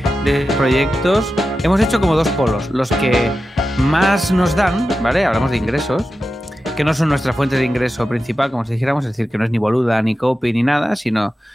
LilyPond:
<<
  \new Staff \with { instrumentName = "Grand piano" } { \time 4/4 \key des \major \tempo 4 = 136 <des' f' aes' f''>8 r8 <des' f' aes' f''>8 <des' f' aes' ees''>8 <des' f' aes' aes''>8 r8 <des' f' aes' f''>8 r8 | <des' f' aes' f''>8 r8 <des' f' aes' f''>8 <des' f' aes' f''>8 r8 <des' f' aes' f''>8 <des' f' aes' f''>8 r8 | <des' f' aes' f''>8 r8 <des' f' aes' c''>8 r8 <des' f' aes' c''>8 r8 <des' f' aes' f''>8 r8 | <ees' ges' bes' ges''>8 r8 <ees' ges' bes' aes''>8 r8 <ees' ges' bes' c''>8 r8 <ees' ges' bes' ges''>8 r8 |
<des' f' aes' f''>8 r8 <des' f' aes' des''>8 r8 <des' f' aes' ees''>8 r8 <des' f' aes' f''>8 r8 | <ees' ges' bes' ges''>8 r8 <ees' ges' bes' des''>8 r8 <ees' ges' bes' ges''>8 bes''8 <ees' ges' bes' c'' aes''>8 ges''8 | }
  \new Staff \with { instrumentName = "Grand piano" } { \clef bass \time 4/4 \key des \major des4. r2 r8 | des4. r2 r8 | des4. r2 r8 | des4. r2 r8 |
des4. r2 r8 | des4. r2 r8 | }
  \new Staff \with { instrumentName = "Clean electric guitar" } { \time 4/4 \key des \major r4 <aes des' f'>8 r4. <aes des' f'>8 r8 | r4 <aes des' f'>8 r4 <aes des' f'>8 <aes des' f'>8 r8 | r4 <aes des' f'>8 r4. <aes des' f'>8 r8 | r4 <ees' ges' bes'>8 r4. <ees' ges' bes'>8 r8 |
r4 <aes des' f'>8 r4. <aes des' f'>8 r8 | r4 <ees' ges' bes'>8 r4. <ees' ges' bes'>8 r8 | }
  \new Staff \with { instrumentName = "Horn section" } { \time 4/4 \key des \major <f des' aes'>8. <bes ges' bes'>16 <f des' bes'>4. <f des' aes'>4 r8 | r2 r8 <f des' aes'>8 <f des' aes'>8 r8 | r8 <f des' aes'>8 <des aes f'>4. <des aes f'>8 r4 | r1 |
r8 <f des' aes'>8 <des aes f'>4. <des aes f'>8 r4 | r1 | }
  \new Staff \with { instrumentName = "Upright bass" } { \clef bass \time 4/4 \key des \major des,8. c,8 r16 bes,,16 bes,,8 r16 c,16 des,8. c,8 | des,8. c,8 r16 bes,,16 bes,,16 r8 des,8 des,8 r8 | des,4~ des,16 r16 c,16 des,16 des,8 c,8 bes,,8 c,8 | des,4~ des,16 r16 c,16 des,8 r16 des,16 c,16 bes,,8 c,8 |
des,4~ des,16 r16 c,16 des,8 r16 des,16 c,16 bes,,8 c,8 | des,4~ des,16 r16 c,16 des,8 r16 des,16 c,16 bes,,8 c,8 | }
  \new DrumStaff \with { instrumentName = "Drums" } \drummode { \time 4/4 <hh bd>8 <hh bd>8 <hh sn>8 <hh bd>8 <hh bd>8 <hh bd>8 <hh sn>8 <hh bd>8 | <hh bd>8 <hh bd>8 <hh sn>8 <hh bd>16 sn16 r8 <cymc bd sn>8 <cymc bd sn>4 | <cymc bd>8 <hh bd>8 <hh sn>8 <hh bd>8 <hh bd>16 hh16 <hh bd>16 hh16 <hh sn>8 <hh bd>8 | <hh bd>8 <hh bd>16 sn16 <hh sn>8 <hh bd>16 sn16 <hh bd>16 hh16 hh8 <hh sn>8 <hh bd>8 |
<hh bd>8 <hh bd>16 sn16 <hh sn>8 <hh bd>8 <hh bd>8 <hh bd>16 hh16 <hh sn>8 <hh bd>8 | <hh bd>8 <hh bd>8 <hh sn>8 <hh bd>8 <hh bd>16 hh16 hh8 \tuplet 3/2 { sn8 toml8 tomfh8 } | }
>>